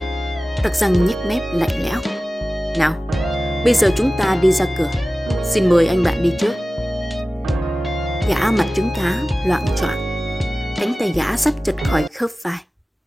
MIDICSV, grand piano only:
0, 0, Header, 1, 2, 480
1, 0, Start_track
1, 0, Key_signature, -5, "major"
1, 0, Tempo, 727273
1, 622, Time_signature, 6, 3, 24, 8
1, 7970, End_track
2, 0, Start_track
2, 0, Title_t, "Grand piano"
2, 0, Program_c, 0, 0
2, 0, Control_c, 0, 64, 127
2, 0, Note_on_c, 0, 51, 75
2, 0, Note_on_c, 0, 61, 63
2, 0, Note_on_c, 0, 63, 65
2, 0, Note_on_c, 0, 65, 64
2, 0, Note_on_c, 0, 72, 73
2, 585, Note_off_c, 0, 51, 0
2, 594, Note_off_c, 0, 61, 0
2, 599, Note_on_c, 0, 56, 70
2, 603, Note_off_c, 0, 63, 0
2, 611, Note_off_c, 0, 65, 0
2, 617, Note_on_c, 0, 63, 60
2, 620, Note_off_c, 0, 72, 0
2, 631, Control_c, 0, 64, 0
2, 634, Note_on_c, 0, 66, 63
2, 654, Note_on_c, 0, 70, 66
2, 669, Note_on_c, 0, 73, 78
2, 739, Control_c, 0, 64, 127
2, 2024, Note_off_c, 0, 56, 0
2, 2033, Note_off_c, 0, 63, 0
2, 2039, Note_on_c, 0, 51, 75
2, 2042, Note_off_c, 0, 66, 0
2, 2052, Note_off_c, 0, 70, 0
2, 2055, Note_on_c, 0, 61, 63
2, 2059, Note_off_c, 0, 73, 0
2, 2069, Control_c, 0, 64, 0
2, 2073, Note_on_c, 0, 65, 66
2, 2091, Note_on_c, 0, 72, 66
2, 2109, Note_on_c, 0, 75, 83
2, 2193, Control_c, 0, 64, 127
2, 3464, Note_off_c, 0, 51, 0
2, 3473, Note_off_c, 0, 61, 0
2, 3473, Note_on_c, 0, 46, 72
2, 3481, Note_off_c, 0, 65, 0
2, 3490, Note_off_c, 0, 72, 0
2, 3490, Note_on_c, 0, 58, 64
2, 3499, Note_off_c, 0, 75, 0
2, 3510, Note_on_c, 0, 68, 70
2, 3511, Control_c, 0, 64, 0
2, 3527, Note_on_c, 0, 70, 67
2, 3547, Note_on_c, 0, 73, 73
2, 3640, Control_c, 0, 64, 127
2, 4901, Note_off_c, 0, 46, 0
2, 4910, Note_off_c, 0, 58, 0
2, 4915, Note_on_c, 0, 51, 89
2, 4920, Note_off_c, 0, 68, 0
2, 4928, Note_off_c, 0, 70, 0
2, 4932, Note_on_c, 0, 61, 77
2, 4938, Note_off_c, 0, 73, 0
2, 4949, Note_on_c, 0, 53, 78
2, 4950, Control_c, 0, 64, 0
2, 4968, Note_on_c, 0, 72, 77
2, 4985, Note_on_c, 0, 73, 74
2, 5007, Note_off_c, 0, 73, 0
2, 5030, Note_on_c, 0, 75, 90
2, 5074, Control_c, 0, 64, 127
2, 6342, Note_off_c, 0, 51, 0
2, 6351, Note_off_c, 0, 61, 0
2, 6353, Note_on_c, 0, 56, 70
2, 6360, Note_off_c, 0, 53, 0
2, 6369, Note_off_c, 0, 72, 0
2, 6372, Note_on_c, 0, 63, 70
2, 6388, Note_on_c, 0, 66, 62
2, 6392, Control_c, 0, 64, 0
2, 6400, Note_off_c, 0, 75, 0
2, 6407, Note_on_c, 0, 70, 63
2, 6425, Note_on_c, 0, 72, 62
2, 6447, Note_off_c, 0, 72, 0
2, 6468, Note_on_c, 0, 73, 85
2, 6489, Control_c, 0, 64, 127
2, 7781, Note_off_c, 0, 56, 0
2, 7791, Note_off_c, 0, 63, 0
2, 7796, Note_on_c, 0, 49, 76
2, 7799, Note_off_c, 0, 66, 0
2, 7808, Note_off_c, 0, 70, 0
2, 7815, Note_on_c, 0, 61, 65
2, 7832, Control_c, 0, 64, 0
2, 7832, Note_on_c, 0, 63, 64
2, 7839, Note_off_c, 0, 73, 0
2, 7848, Note_on_c, 0, 53, 67
2, 7865, Note_on_c, 0, 72, 79
2, 7928, Control_c, 0, 64, 127
2, 7970, Note_off_c, 0, 49, 0
2, 7970, Note_off_c, 0, 53, 0
2, 7970, Note_off_c, 0, 61, 0
2, 7970, Note_off_c, 0, 63, 0
2, 7970, Note_off_c, 0, 72, 0
2, 7970, End_track
0, 0, End_of_file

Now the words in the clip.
Tặc răng nhếch mép lạnh lẽo. Nào, bây giờ chúng ta đi ra cửa. Xin mời anh bạn đi trước. Gã mặt trứng cá, loạn choạng. Cánh tay gã sắp chật khỏi khớp vai.